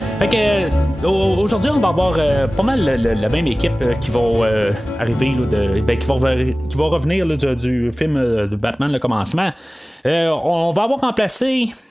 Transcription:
Already playing: A1 E3 G3 C#4 E4 A4
0.19 B1 E3 G3 C#4 E4 A4
0.45 C#2 E3 G3 C#4 E4 A4
0.71 D2 E3 G3 C#4 E4 A4
0.97 E2 E3 B3 D4 G4
1.22 G2 E3 B3 D4 G4
1.48 A2 E3 G3 C#4 E4 A4
1.73 A1 E3 G3 C#4 E4 A4
1.99 B1 B2 F#3 A3 D#4 F#4
2.26 G1 B2 F#3 A3 D#4 F#4
2.52 A1 E3 G3 C#4 E4 A4
2.77 F#1 E3 G3 C#4 E4 A4
3.03 E1 E3 B3 D4 G4
3.18 muted upright bass stroke
3.28 B1 E3 B3 D4 G4
3.55 A1 E3 G3 C#4 E4 A4
3.80 C#2 E3 G3 C#4 E4 A4
4.07 D#2 B2 F#3 A3 D#4 F#4
4.32 F#2 B2 F#3 A3 D#4 F#4
4.59 A2 E3 G3 C#4 E4 A4
4.84 E2 E3 G3 C#4 E4 A4
5.10 D2 D3 A3 C4 F#4 A4

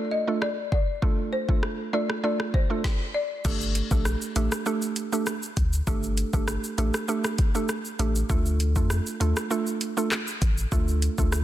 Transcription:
Already playing: A3 D4 F4 A4
0.11 D#5
0.27 A3 D4 F4 A4
0.42 D5, cross-stick
0.72 D5, kick
1.02 A3 D4 F4 A4, kick
1.33 C5
1.49 A3 D4 F4 A4, kick
1.63 cross-stick
1.93 A3 D4 F4 A4 D5
2.10 cross-stick
2.23 A3 D4 F4 A4 D5
2.40 cross-stick
2.54 C5, kick
2.70 A3 D4 F4 A4
2.84 kick, snare
3.14 D5
3.45 G1 A3 D4 G4 A4, kick, crash, shaker
3.61 shaker
3.75 closed hi-hat, shaker
3.91 A#1 A3 D4 G4 A4, kick, shaker
4.05 cross-stick, shaker
4.22 shaker
4.36 A1 A3 D4 G4 A4, closed hi-hat, shaker
4.52 cross-stick, shaker
4.66 A3 D4 G4 A4, shaker
4.82 shaker
4.96 closed hi-hat, shaker
5.12 A3 D4 G4 A4, shaker
5.27 cross-stick, shaker
5.43 shaker
5.57 D2, kick, closed hi-hat, shaker
5.73 shaker
5.87 G1 A3 D4 G4 A4, kick, shaker
6.03 shaker
6.17 closed hi-hat, shaker
6.33 G1 A3 D4 G4 A4, kick, shaker
6.48 cross-stick, shaker
6.64 shaker
6.78 A1 A3 D4 G4 A4, closed hi-hat, shaker
6.94 cross-stick, shaker
7.08 A3 D4 G4 A4, shaker
7.24 cross-stick, shaker
7.38 kick, closed hi-hat, shaker
7.55 A3 D4 G4 A4, shaker
7.69 cross-stick, shaker
7.85 shaker
7.99 A1 A3 D4 G4 A4, closed hi-hat, shaker
8.15 shaker
8.29 D2 A3 D4 F4 A4, kick, shaker
8.46 shaker
8.60 closed hi-hat, shaker
8.76 F2 A3 D4 F4 A4, kick, shaker
8.90 cross-stick, shaker
9.06 shaker
9.20 D#2 A3 D4 F4 A4, closed hi-hat, shaker
9.37 cross-stick, shaker
9.50 A3 D4 F4 A4, shaker
9.67 shaker
9.81 closed hi-hat, shaker
9.97 A3 D4 F4 A4, shaker
10.11 cross-stick, clap, shaker
10.27 shaker
10.42 A1, kick, closed hi-hat, shaker
10.58 shaker
10.72 D2 A3 D4 F4 A4, kick, shaker
10.88 shaker
11.02 closed hi-hat, shaker
11.18 D2 A3 D4 F4 A4, kick, shaker
11.32 cross-stick, shaker

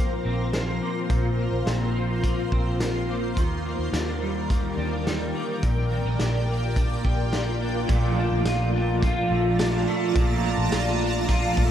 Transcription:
Already playing: A#1 A#2 F3 A#3 C4 F4 A#4 C5 A#5
0.25 A#1 C4
0.53 F3, snare, closed hi-hat
0.82 A#3
1.09 A#1 A#2 C6, kick, closed hi-hat
1.38 A#3
1.52 A#1
1.66 A#1 C4, snare, closed hi-hat
1.95 F3
2.23 A#3, kick, closed hi-hat
2.52 A#1 C4, kick
2.80 F3, snare, closed hi-hat
3.09 A#3
3.36 D#2 D#3 A#4 D5 G5, kick, closed hi-hat
3.65 A#3
3.79 D#2
3.92 D#2 D4, snare, closed hi-hat
4.22 G3
4.50 A#3, kick, closed hi-hat
4.77 D#2 D4
5.06 G3, snare, closed hi-hat
5.35 A#3
5.63 A#1 A#2 F4, kick, closed hi-hat
5.91 C4
6.05 A#1 D4
6.19 A#1 G4, snare, closed hi-hat
6.49 A#3
6.76 D4, kick, closed hi-hat
7.05 A#1 G4, kick
7.33 A#3, snare, closed hi-hat
7.61 D4
7.86 A#1 A#2 F3 F4 D5 A5 A#5, kick, closed hi-hat
7.90 A3 D4 F4
8.18 D4
8.32 A#1
8.45 A#1 F4, snare, closed hi-hat, tambourine
8.74 D4
9.01 F3 A3 D4 F4, kick, closed hi-hat
9.06 F4
9.31 A#1 A3
9.57 F3 A3 D4, snare, closed hi-hat, tambourine
9.63 F4
9.87 A3
10.13 A#1 A#2 F3, kick, closed hi-hat
10.17 A3 D4 F4
10.44 D4
10.58 A#1
10.72 A#1 F4, snare, closed hi-hat, tambourine
11.01 D4
11.28 F3 A3 D4 F4, kick, closed hi-hat
11.33 F4
11.57 A#1 A3, kick

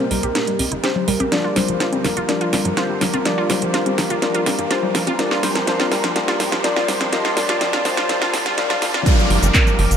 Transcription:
Already playing: G3 A#3 C4 D#4 G4 A#4 C5 D#5 A#5 C6, riser
0.11 C2 G3 A#4, open hi-hat
0.23 C2 G4, closed hi-hat
0.35 A#3, snare, closed hi-hat
0.47 G3, closed hi-hat
0.59 C2, open hi-hat, high conga
0.72 G1 D#4, closed hi-hat
0.84 G4 C5, snare, closed hi-hat
0.96 low conga
1.08 C2 G3 A#4, open hi-hat
1.20 C2 G4, closed hi-hat, high conga
1.32 F3 G3 A#3 D4 F4 A#4 D5 F5 D6, snare, closed hi-hat
1.44 F4
1.56 G1 G3 C5, snare, open hi-hat, low conga
1.68 G1 F3, closed hi-hat
1.80 F4, snare, closed hi-hat
1.93 G3, closed hi-hat, high conga
2.04 G1 F3 A#4, snare, open hi-hat
2.17 G1 F4, closed hi-hat
2.29 F3 G3 A#3 D4 F4 A#4, snare, closed hi-hat
2.41 F4, closed hi-hat
2.53 G1 G3, snare, open hi-hat, high conga
2.65 G2 F3, closed hi-hat
2.77 F4 C5, snare, closed hi-hat
2.89 G3
3.01 G1 F3 A#4, snare, open hi-hat, low conga
3.14 G1 F4, closed hi-hat, high conga
3.25 F3 G3 A#3 D4 F4 A#4 D5, snare, closed hi-hat
3.38 F4
3.50 G1 G3 C5, snare, open hi-hat, low conga
3.62 G1 F3, closed hi-hat
3.74 F4, snare, closed hi-hat
3.86 G3, closed hi-hat, high conga
3.98 G1 F3 A#4, snare, open hi-hat
4.10 G1 F4, closed hi-hat
4.22 F3 G3 A#3 D4 F4 A#4, snare, closed hi-hat
4.34 F4, closed hi-hat
4.46 G1 G3, snare, open hi-hat, high conga
4.59 G2 F3, closed hi-hat
4.71 F4 C5, snare, closed hi-hat
4.83 G3, low conga
4.95 G1 F3 A#4, snare, open hi-hat
5.07 G1 F4, closed hi-hat, high conga
5.19 F3 G3 A#3 D4 F4 G4 A#4 D5 C6, snare, closed hi-hat
5.31 F4, snare
5.43 C2 G3 C5, snare, open hi-hat, low conga
5.55 C2 F3, snare, closed hi-hat
5.67 F3 G3 A#3 D4 F4 A#4, snare, closed hi-hat
5.80 F4, snare, closed hi-hat, high conga
5.92 C2 G3 A#4, snare, open hi-hat
6.04 C2 F3, snare, closed hi-hat
6.16 F3 G3 A#3 D4 F4 A#4, snare, closed hi-hat
6.28 F4, snare, closed hi-hat
6.40 C2 G3, snare, open hi-hat, high conga
6.52 G1 F3, snare, closed hi-hat
6.64 F3 G3 A#3 D4 F4 A#4 D5, snare, closed hi-hat
6.76 F4, snare
6.88 C2 G3 C5, snare, open hi-hat, low conga
7.01 C2 F3, snare, closed hi-hat, high conga
7.12 F3 G3 A#3 D4 F4 A#4 D#5 A5, snare, closed hi-hat
7.25 F4, snare, closed hi-hat
7.37 C2 F3 G3 A#3 D4 F4 A#4 D5, snare, open hi-hat, low conga
7.49 C2 F4, snare, closed hi-hat
7.61 F3 G3 A#3 D4 F4 A#4, snare, closed hi-hat
7.73 F4, snare, closed hi-hat, high conga
7.85 C2 F3 G3 A#3 D4 F4 A#4 C5, snare, open hi-hat
7.97 C2 F4, snare, closed hi-hat
8.09 F3 G3 A#3 D4 F4 A#4, snare, closed hi-hat
8.22 F4, snare, closed hi-hat
8.34 C2 F3 G3 A#3 D4 F4 A#4, snare, open hi-hat, high conga
8.46 G1 F4, snare, closed hi-hat
8.58 F3 G3 A#3 D4 F4 A#4, snare, closed hi-hat
8.70 F4, snare, closed hi-hat, low conga
8.82 C2 F3 G3 A#3 D4 F4 A#4, snare, open hi-hat
8.94 G1 F4, snare, closed hi-hat, high conga
9.06 F3 G3 A#3 D4 F4 G4 A#4 F5 A#5 D6, kick, closed hi-hat, crash, downlifter, shaker
9.18 low conga, shaker
9.30 G1 F3, open hi-hat
9.43 G1 F3, closed hi-hat, shaker
9.54 A#4, kick, clap, closed hi-hat, high conga, shaker
9.67 F3, closed hi-hat, low conga, shaker
9.79 G1 F3, open hi-hat
9.91 G1, closed hi-hat, shaker

